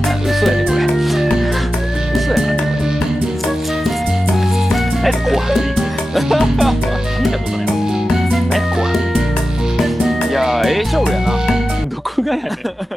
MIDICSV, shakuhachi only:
0, 0, Header, 1, 2, 480
1, 0, Start_track
1, 0, Tempo, 423729
1, 51, Time_signature, 4, 2, 24, 8
1, 13417, End_track
2, 0, Start_track
2, 0, Title_t, "Shakuhachi"
2, 0, Program_c, 0, 77
2, 57, Note_on_c, 0, 77, 94
2, 125, Note_off_c, 0, 77, 0
2, 289, Note_on_c, 0, 74, 93
2, 774, Note_on_c, 0, 72, 80
2, 791, Note_off_c, 0, 74, 0
2, 1015, Note_on_c, 0, 70, 79
2, 1032, Note_off_c, 0, 72, 0
2, 1254, Note_off_c, 0, 70, 0
2, 1262, Note_on_c, 0, 75, 90
2, 1316, Note_on_c, 0, 74, 98
2, 1328, Note_off_c, 0, 75, 0
2, 1705, Note_off_c, 0, 74, 0
2, 1736, Note_on_c, 0, 72, 78
2, 1804, Note_off_c, 0, 72, 0
2, 1984, Note_on_c, 0, 73, 93
2, 2166, Note_off_c, 0, 73, 0
2, 2166, Note_on_c, 0, 74, 93
2, 3615, Note_off_c, 0, 74, 0
2, 3913, Note_on_c, 0, 73, 78
2, 3981, Note_off_c, 0, 73, 0
2, 4156, Note_on_c, 0, 75, 87
2, 4370, Note_off_c, 0, 75, 0
2, 4396, Note_on_c, 0, 77, 87
2, 4833, Note_off_c, 0, 77, 0
2, 4877, Note_on_c, 0, 80, 94
2, 5313, Note_off_c, 0, 80, 0
2, 5353, Note_on_c, 0, 78, 94
2, 5568, Note_off_c, 0, 78, 0
2, 5599, Note_on_c, 0, 77, 90
2, 5839, Note_on_c, 0, 75, 88
2, 5856, Note_off_c, 0, 77, 0
2, 6067, Note_off_c, 0, 75, 0
2, 6093, Note_on_c, 0, 72, 85
2, 6218, Note_off_c, 0, 72, 0
2, 6218, Note_on_c, 0, 73, 85
2, 6989, Note_off_c, 0, 73, 0
2, 7738, Note_on_c, 0, 73, 79
2, 7960, Note_off_c, 0, 73, 0
2, 7972, Note_on_c, 0, 75, 82
2, 8227, Note_on_c, 0, 78, 73
2, 8244, Note_off_c, 0, 75, 0
2, 8265, Note_on_c, 0, 77, 79
2, 8277, Note_off_c, 0, 78, 0
2, 8695, Note_off_c, 0, 77, 0
2, 8702, Note_on_c, 0, 80, 87
2, 9145, Note_off_c, 0, 80, 0
2, 9189, Note_on_c, 0, 78, 89
2, 9405, Note_off_c, 0, 78, 0
2, 9427, Note_on_c, 0, 77, 88
2, 9495, Note_off_c, 0, 77, 0
2, 9665, Note_on_c, 0, 75, 85
2, 9918, Note_on_c, 0, 70, 96
2, 9935, Note_off_c, 0, 75, 0
2, 10865, Note_off_c, 0, 70, 0
2, 11098, Note_on_c, 0, 74, 92
2, 11166, Note_off_c, 0, 74, 0
2, 11332, Note_on_c, 0, 75, 87
2, 11815, Note_on_c, 0, 78, 90
2, 11832, Note_off_c, 0, 75, 0
2, 12283, Note_off_c, 0, 78, 0
2, 12290, Note_on_c, 0, 81, 91
2, 12342, Note_on_c, 0, 80, 99
2, 12354, Note_off_c, 0, 81, 0
2, 12535, Note_on_c, 0, 78, 94
2, 12552, Note_off_c, 0, 80, 0
2, 13417, Note_off_c, 0, 78, 0
2, 13417, End_track
0, 0, End_of_file